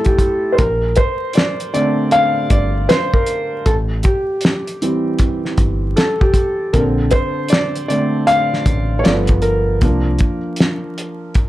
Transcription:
Already playing: G3 A3 E4 F4 A4
0.05 G4, kick, closed hi-hat
0.19 kick, closed hi-hat
0.53 C5
0.58 A#1 A#4, kick, closed hi-hat
0.96 C5, kick, closed hi-hat
1.33 D5, closed hi-hat
1.38 snare
1.60 closed hi-hat
1.74 D3 A3 C4 D5, closed hi-hat
2.11 F5, closed hi-hat
2.50 G1 D5, kick, closed hi-hat
2.89 C5, snare, closed hi-hat
3.13 A#4, kick
3.26 closed hi-hat
3.66 A1 A4, kick, closed hi-hat
4.03 G4, kick, closed hi-hat
4.41 closed hi-hat
4.45 snare
4.67 closed hi-hat
4.82 E3 G3 C4, closed hi-hat
5.19 kick, closed hi-hat
5.45 snare
5.58 G1, kick, closed hi-hat
5.96 A4, snare, closed hi-hat
6.21 G4, kick
6.34 kick, closed hi-hat
6.73 A#1 D3 C4 A4 A#4, kick, closed hi-hat
7.11 C5, kick, closed hi-hat
7.49 D5, closed hi-hat
7.53 snare
7.75 closed hi-hat
7.88 D3 A3 C4 D5, closed hi-hat
8.27 F5, closed hi-hat
8.54 snare
8.66 A1, kick, closed hi-hat
8.99 C#5
9.04 G1 F3 B3 A4 D5, snare, closed hi-hat
9.27 kick, closed hi-hat
9.42 A#4, closed hi-hat
9.81 C2 F3 A#3 D4, kick, closed hi-hat
10.19 kick, closed hi-hat
10.56 closed hi-hat
10.60 snare
10.98 closed hi-hat
11.34 kick, closed hi-hat

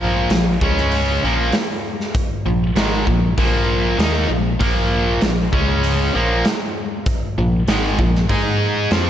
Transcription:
Already playing: A#1 A#2 F3 A#3
0.30 A#1 A#2 F3, snare, open hi-hat
0.61 C#2 C#3 G#3 C#4, kick
0.77 snare
0.92 open hi-hat
1.24 A#1 A#2 F3 A#3
1.52 snare, open hi-hat
2.00 snare
2.14 kick, open hi-hat
2.46 A#1 A#2 F3
2.76 G#1 G#2 D#3 G#3, snare, open hi-hat
3.07 A#1 A#2 F3, kick
3.38 A#1 A#2 F3 A#3, kick, open hi-hat
3.98 D#2 D#3 A#3 D#4, snare, open hi-hat
4.29 A#1 A#2 F3
4.59 A#1 A#2 F3 A#3, kick, open hi-hat
5.21 A#1 A#2 F3, snare, open hi-hat
5.52 C#2 C#3 G#3 C#4, kick
5.83 open hi-hat
6.13 A#1 A#2 F3 A#3
6.45 snare, open hi-hat
7.06 kick, open hi-hat
7.38 A#1 A#2 F3
7.68 G#1 G#2 D#3 G#3, snare, open hi-hat
7.99 A#1 A#2 F3, kick
8.15 snare
8.29 G#2 G#3 D#4 G#4, kick, open hi-hat
8.91 F2 F3 C4 F4, snare, open hi-hat

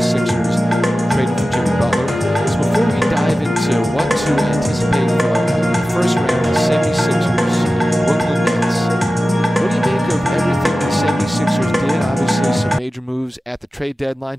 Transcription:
Already playing: A#1 D#3 F#3 A#3 F4 A#4 D#5 F5
0.01 A#3, cajon slap, cabasa
0.17 F4, cajon slap, cabasa
0.29 A#1 G#3 D4 G#4 A#4, kick, open hi-hat, cabasa, low woodblock
0.44 D4, open hi-hat
0.56 G#3, cabasa
0.71 F4, cabasa, low woodblock
0.84 G#3, cross-stick, open hi-hat, cabasa
0.99 G#4, open hi-hat
1.10 G#3, cajon bass, cabasa, low woodblock
1.26 B3, cabasa
1.38 F1 G#3, kick, cajon slap, open hi-hat, cabasa
1.53 B3, open hi-hat, low woodblock
1.65 G#3, cabasa
1.81 D4, kick, cabasa
1.93 G#3, cross-stick, open hi-hat, cabasa, low woodblock
2.08 F4, cajon bass, cajon slap, open hi-hat
2.20 G#1 G#3, cabasa
2.35 G#4, cabasa, low woodblock
2.47 A#1 G#3, kick, open hi-hat, cabasa
2.62 B3, cajon slap, open hi-hat
2.74 G#3, cabasa, low woodblock
2.90 B3, kick, cabasa
3.02 G#3, cross-stick, open hi-hat, cabasa
3.17 D4, open hi-hat, low woodblock
3.29 G#3, kick, cajon bass, cajon slap, cabasa
3.45 F4, cabasa
3.56 G#3, open hi-hat, cabasa, low woodblock
3.72 G#4, open hi-hat
3.84 D2 G#3, kick, cabasa
3.99 B3, cabasa, low woodblock
4.11 D2 G#3, cross-stick, open hi-hat, cabasa
4.26 B3, cajon slap, open hi-hat
4.38 G#3, cajon slap, cabasa, low woodblock
4.53 D4, cajon slap, open hi-hat, cabasa
4.65 A#1 D#3 F#3 A#3 G#4 F5 G#5, kick, open hi-hat, cabasa
4.80 A#4, open hi-hat
4.93 A#3, cabasa, low woodblock
5.08 D#5, cabasa
5.20 A#3, cross-stick, open hi-hat, cabasa
5.35 F4, open hi-hat, low woodblock
5.47 A#3, cajon bass, cabasa
5.62 F4, cabasa
5.74 A#3, kick, cajon slap, open hi-hat, cabasa, low woodblock
5.89 F#4, open hi-hat
6.01 A#3, cabasa
6.17 A#4, kick, cabasa, low woodblock
6.29 F1 A#3, cross-stick, open hi-hat, cabasa
6.44 D#5, cajon bass, cajon slap, open hi-hat
6.56 A#1 A#3, cabasa, low woodblock
6.71 F4, cabasa
6.83 A#1 A#3, kick, open hi-hat, cabasa
6.99 F4, cajon slap, open hi-hat, low woodblock
7.11 A#3, cabasa
7.26 F#4, kick, cabasa
7.38 A#3, cross-stick, open hi-hat, cabasa, low woodblock
7.53 A#4, open hi-hat
7.65 A#3, kick, cajon bass, cajon slap, cabasa
7.80 D#5, cabasa, low woodblock
7.92 A#3, open hi-hat, cabasa
8.08 F4, open hi-hat
8.20 A#1 A#3, kick, cabasa, low woodblock
8.35 F4, cabasa
8.47 A#3, cross-stick, open hi-hat, cabasa
8.62 F#4, cajon slap, open hi-hat, low woodblock
8.74 A#3, cajon slap, cabasa
8.90 A#4, cajon slap, cabasa
9.01 A#1 G#3 D4 A#4, kick, open hi-hat, cabasa, low woodblock
9.17 G#4, open hi-hat
9.28 G#3, cabasa
9.44 B3, cabasa, low woodblock
9.56 G#3, cross-stick, open hi-hat, cabasa
9.71 B3, open hi-hat
9.83 G#3, cajon bass, cabasa, low woodblock
9.98 D4, cabasa
10.10 F1 G#3, kick, cajon slap, open hi-hat, cabasa
10.25 F4, open hi-hat, low woodblock
10.37 G#3, cabasa
10.53 G#4, kick, cabasa
10.65 G#3, cross-stick, open hi-hat, cabasa, low woodblock
10.80 B3, cajon bass, cajon slap, open hi-hat
10.92 G#1 G#3, cabasa
11.07 B3, cabasa, low woodblock
11.19 A#1 G#3 B3, kick, open hi-hat, cabasa
11.34 D4, cajon slap, open hi-hat
11.47 G#3, cabasa, low woodblock
11.61 F4, kick, open hi-hat, cabasa
11.74 G#3, cross-stick, open hi-hat, cabasa
11.89 G#4, open hi-hat, low woodblock
12.01 G#3, cajon bass, kick, cajon slap, cabasa
12.16 B3, open hi-hat, cabasa
12.28 G#3, open hi-hat, cabasa, low woodblock
12.43 B3, open hi-hat
12.55 G#1 G#3, kick, cabasa
12.71 D4, cajon bass, open hi-hat, cabasa, low woodblock

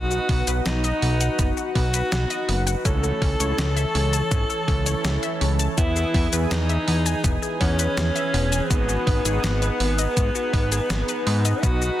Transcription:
Already playing: B1 B3 D#4 F#4 B4 D#5 F#5
0.11 F#4, shaker
0.29 B1 B3, kick, open hi-hat
0.47 B1 B3 D#4 F#4 B4 D#5, closed hi-hat, shaker
0.66 B1 B3 D#4, snare, closed hi-hat, shaker
0.84 D#5, closed hi-hat, shaker
1.02 B1 B3, open hi-hat
1.21 F#5, closed hi-hat, shaker
1.39 F#1 B3, kick, closed hi-hat, shaker
1.57 F#4, shaker
1.75 B1 B3 F#4, kick, open hi-hat
1.94 B4, closed hi-hat, shaker
2.12 B1 B3, snare, closed hi-hat, shaker
2.30 D#5, closed hi-hat, shaker
2.48 F#1 B3, open hi-hat
2.67 F#5, closed hi-hat, shaker
2.85 C#2 E3 A3 C#4 E4 A4 C#5 A5, kick, closed hi-hat, shaker
3.03 A4, shaker
3.22 C#2 C#4, kick, open hi-hat
3.40 C#2 A3 C#4 E4 A4 C#5, closed hi-hat, shaker
3.58 C#2 C#4, snare, closed hi-hat, shaker
3.76 E5, closed hi-hat, shaker
3.95 C#2 C#4, open hi-hat
4.13 A5, closed hi-hat, shaker
4.31 G#1 C#4, kick, closed hi-hat, shaker
4.49 A4, shaker
4.68 C#2 C#4, kick, open hi-hat
4.86 A3 C#4 E4 A4 C#5, closed hi-hat, shaker
5.04 C#2 C#4, snare, closed hi-hat, shaker
5.23 E5, closed hi-hat, shaker
5.41 C#2 C#4, open hi-hat
5.59 A5, closed hi-hat, shaker
5.78 E2 B3 E4 G#4 B4 E5 G#5, kick, closed hi-hat, shaker
5.96 G#4, shaker
6.14 E2 B3, kick, open hi-hat
6.33 E2 B3 E4 G#4 B4 E5, closed hi-hat, shaker
6.51 E2 B3 D#4, snare, closed hi-hat, shaker
6.69 E5, closed hi-hat, shaker
6.87 E2 B3, open hi-hat
7.06 G#5, closed hi-hat, shaker
7.24 E1 B3, kick, closed hi-hat, shaker
7.42 G#4, shaker
7.61 E2 B3 C#4, kick, open hi-hat
7.79 B4, closed hi-hat, shaker
7.97 E2 B3, snare, closed hi-hat, shaker
8.15 E5, closed hi-hat, shaker
8.34 E1 B3, open hi-hat
8.52 G#5, closed hi-hat, shaker
8.70 G#1 B3 D#4 F#4 G#4 B4 D#5 F#5, kick, closed hi-hat, shaker
8.89 F#4, shaker
9.07 G#1 B3, kick, open hi-hat
9.25 G#1 D#4 F#4 G#4 B4 D#5, closed hi-hat, shaker
9.43 G#1 B3, snare, closed hi-hat, shaker
9.62 B4, closed hi-hat, shaker
9.80 G#1 B3, open hi-hat
9.98 D#5, closed hi-hat, shaker
10.17 G#2 B3, kick, closed hi-hat, shaker
10.35 F#4, shaker
10.53 G#1 B3, kick, open hi-hat
10.72 G#4, closed hi-hat, shaker
10.90 G#1 B3, snare, closed hi-hat, shaker
11.08 B4, closed hi-hat, shaker
11.26 G#2 B3, open hi-hat
11.45 D#5, closed hi-hat, shaker
11.63 B1 B3 D#4 F#4 B4 D#5 F#5, kick, closed hi-hat, shaker
11.81 F#4, shaker

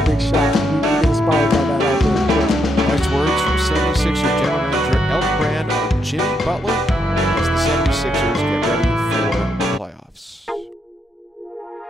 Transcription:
0.06 A1 C#4, kick, hi-hat pedal
0.33 A3 E4 F#4 A4 C#5, open hi-hat
0.54 G1, snare, clap, hi-hat pedal
0.82 A3 D4 E4 F#4 A4 C#5, open hi-hat
1.03 A1 E4, kick, hi-hat pedal
1.31 A3 C#4 E4 G4 A4 C#5, open hi-hat
1.52 E2, muted clean electric guitar stroke, snare, clap, hi-hat pedal
1.79 A3 C#4 E4 G4 A4 C#5, open hi-hat
2.01 C#2 F#4, kick, snare
2.15 snare
2.28 A3 C#4 E4 G4 A4 C#5, snare
2.39 snare
2.49 C#2 D4, snare, clap
2.63 C#4, snare
2.77 A3 C#4 E4 G4 A4 C#5, snare
2.88 snare
2.98 D2 F#3 F#4, kick, crash
3.26 D4 F#4 B4 D5, closed hi-hat
3.47 C#2, muted clean electric guitar stroke, cross-stick
3.74 D4 F#4 B4 D5, closed hi-hat
3.96 B1 D3 D4, kick
4.24 D4 F#4 B4 D5, closed hi-hat
4.44 D2 E3 E4, cross-stick
4.72 F#3 D4 F#4 B4 D5, closed hi-hat
4.93 G1, kick
5.21 D4 F#4 G4 B4 D5, closed hi-hat
5.41 A1, muted clean electric guitar stroke, cross-stick
5.69 D4 F#4 G4 B4 D5, closed hi-hat
5.91 G1, kick
6.18 D4 F#4 G4 B4 D5, closed hi-hat
6.40 E1, cross-stick
6.67 D4 F#4 G4 B4 D5, closed hi-hat
6.89 F#1 E3 E4, kick
7.16 C#4 E4 F#4 A4 C#5, closed hi-hat
7.37 E1, muted clean electric guitar stroke, cross-stick
7.64 C#4 E4 F#4 A4 C#5, closed hi-hat
7.86 F#1 C#3 C#4, kick
8.13 C#4 E4 F#4 A4 C#5, closed hi-hat
8.35 G1 D3 D4, cross-stick
8.62 E3 C#4 E4 F#4 A4 C#5, closed hi-hat
8.83 A1, kick
9.10 A3 C#4 E4 G4 A4 C#5, closed hi-hat
9.32 B1, muted clean electric guitar stroke, cross-stick
9.59 A3 C#4 E4 G4 A4 C#5, closed hi-hat

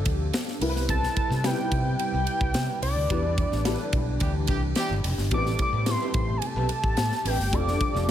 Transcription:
Already playing: F3 G3 C4 D4 F4 G4 A4
0.05 D2, kick, ride
0.33 snare, ride
0.48 snare
0.61 C2 C3 G3 B3 C4 E4 A#4 B4, open hi-hat, ride
0.69 B4
0.76 snare
0.89 A5, kick, hi-hat pedal, ride
1.04 snare
1.16 kick, ride
1.30 C3, snare
1.44 G3 B3 C4 D#4 B4 G5, snare, ride
1.51 E4
1.71 C3, kick, ride
1.99 G5, ride
2.14 C2
2.27 ride
2.41 C2, kick
2.54 C3, snare, ride
2.82 C2 D5, open hi-hat, ride
2.96 D2
3.10 E2 E3 G3 B3 D4 E4 G4 B4, kick, ride
3.38 kick, ride
3.52 A1, snare
3.65 G3 B3 D4 E4 A4, snare, ride
3.73 B4
3.93 B1, kick, ride
4.20 D2 E3 G3 D4 G4, kick, ride
4.47 C2 E3 G3 D4 G4, kick, ride
4.75 E3 G3 D4 G4, snare, ride
4.90 G1
5.04 F1, open hi-hat, ride
5.18 G1, snare
5.31 A1 C3 G3 A3 B3 C4 E4 G4 A4 B4 D6, kick, hi-hat pedal, ride
5.46 snare
5.59 D6, muted clean electric guitar stroke, kick, ride
5.73 A2 C4 G4 B4
5.86 G3 B3 C4 E4 A4 C6, muted clean electric guitar stroke, snare, ride
6.01 C4 G4 B4
6.14 A1, muted clean electric guitar stroke, kick, ride
6.29 muted clean electric guitar stroke
6.37 G#5
6.42 A5, muted clean electric guitar stroke, ride
6.56 B1 C4 G4 B4
6.69 muted clean electric guitar stroke, ride
6.83 A1, muted clean electric guitar stroke, kick
6.97 A2, snare, ride
7.11 muted clean electric guitar stroke, snare
7.25 A1 C4 G4 B4 G5, open hi-hat, ride
7.39 G1, muted clean electric guitar stroke, snare
7.52 F1 F3 G3 C4 D4 F4 G4 A4 D5 D6, kick, hi-hat pedal, ride
7.68 snare
7.80 muted clean electric guitar stroke, kick, ride
7.93 F1 G4 A4 D5, snare

